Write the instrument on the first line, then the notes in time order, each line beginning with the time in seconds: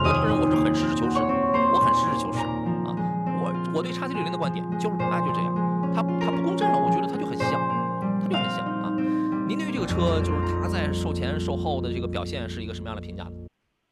harp
Already playing: C4 D#4 C5 C6
0.04 D#2 D#5 D#6
0.29 A#2
0.52 A#3
0.77 C4
1.03 F#4
1.15 C#5 C#6
1.29 C4
1.53 A#3 C5 C6
1.81 A#2
2.07 A#3
2.34 A#2 A#4
2.39 A#5
2.66 F3
2.97 G#3
3.26 C4
3.54 F4
3.83 C4
4.14 G#3
4.43 F3
4.72 G#3
4.99 A#2 C5
5.29 F3
5.56 G#3
5.83 C#4
6.08 F4
6.21 A#4
6.33 C#4
6.60 G#3 G#4
6.87 F3
7.14 G#3
7.40 A#2 C5
7.70 A#3
8.02 G3
8.33 C4 F5
8.66 D#4
8.98 C4
9.32 G3
9.68 A#3
9.77 A#1
9.88 F2
9.99 F3
10.07 G3 A#3
10.21 C4
10.32 F4
10.43 A#5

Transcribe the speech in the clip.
我这个人我是很实事求是的，我很实事求是啊。我我对叉 C 六零的观点就是大概就这样，它它不共振了，我觉得它就很香，它就很香啊。您对于这个车就是它在售前售后的这个表现是一个什么样的评价呢？